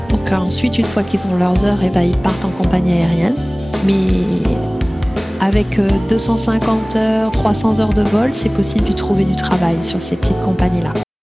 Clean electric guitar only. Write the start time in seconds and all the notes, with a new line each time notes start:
0.11 D4
0.82 G4
1.38 F4
1.55 F4
2.66 E4
3.01 D4
5.92 A#4
6.43 A4
6.65 A4
7.38 G4
8.10 E4
8.83 F#4
9.55 E4
10.25 F#4